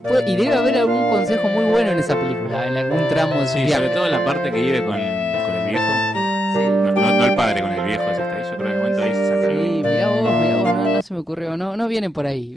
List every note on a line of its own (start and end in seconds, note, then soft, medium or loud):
0.04 1.23 A#2 medium
0.04 1.23 A#2 soft
0.04 0.43 D5 medium
0.46 0.82 A#3 soft
0.46 0.83 D4 soft
0.46 0.83 F4 soft
0.46 0.86 E5 medium
0.86 1.23 A#3 soft
0.86 1.23 D4 soft
0.86 1.24 F4 soft
0.86 1.26 F5 medium
1.27 1.68 F3 medium
1.27 2.47 F3 medium
1.27 1.89 D5 medium
1.69 2.05 A3 soft
1.69 2.05 C4 soft
1.69 2.05 F4 soft
1.88 2.07 C5 medium
2.08 2.45 A3 soft
2.08 2.46 C4 soft
2.08 2.46 F4 soft
2.08 2.48 A4 medium
2.49 3.69 C3 medium
2.49 3.68 C3 soft
2.49 2.55 D5 medium
2.54 2.92 C5 medium
2.90 3.27 C4 soft
2.90 3.27 E4 soft
2.90 3.33 D5 medium
3.31 3.68 C4 soft
3.31 3.67 E4 medium
3.31 3.71 E5 medium
3.71 4.91 F3 medium
3.71 4.12 F3 medium
3.71 4.33 D5 medium
4.12 4.49 A3 medium
4.12 4.49 C4 soft
4.12 4.49 F4 medium
4.32 4.51 C5 medium
4.51 4.90 A3 soft
4.51 4.90 C4 medium
4.51 4.90 F4 soft
4.51 4.92 A4 medium
4.92 6.11 A2 medium
4.92 6.16 A2 medium
4.92 4.98 F5 medium
4.97 5.72 E5 loud
5.33 5.70 A3 soft
5.33 5.70 C4 soft
5.33 5.70 E4 medium
5.73 6.10 A3 soft
5.73 6.11 C4 soft
5.73 6.11 E4 medium
5.73 6.14 A5 medium
6.14 7.33 G3 medium
6.14 7.38 G3 medium
6.14 6.67 A#5 medium
6.54 6.92 A#3 soft
6.54 6.92 D4 soft
6.54 6.92 G4 medium
6.95 7.32 A#3 soft
6.95 7.33 D4 soft
6.95 7.33 G4 soft
6.95 7.34 G5 medium
7.36 8.55 F3 medium
7.36 8.59 F3 medium
7.36 7.96 F5 medium
7.77 8.14 C4 soft
7.77 8.14 F4 soft
7.77 8.14 A4 soft
7.97 8.19 D5 medium
8.18 8.55 C4 soft
8.18 8.56 F4 soft
8.18 8.56 A4 soft
8.18 8.59 C5 medium
8.59 9.59 G3 soft
8.59 9.61 G3 soft
8.59 9.02 C5 medium
9.00 9.38 A#3 soft
9.00 9.39 D4 soft
9.00 9.39 G4 soft
9.00 9.63 A#4 medium
9.42 9.80 A#3 soft
9.42 9.80 D4 soft
9.42 9.80 G4 soft
9.83 11.01 A#2 medium
9.83 10.22 D5 medium
10.23 10.61 A#3 medium
10.23 10.62 D4 medium
10.23 10.62 F4 medium
10.23 10.64 E5 loud
10.64 11.01 A#3 medium
10.64 11.01 D4 medium
10.64 11.01 F4 medium
10.64 10.70 F5 loud
10.84 11.01 E5 medium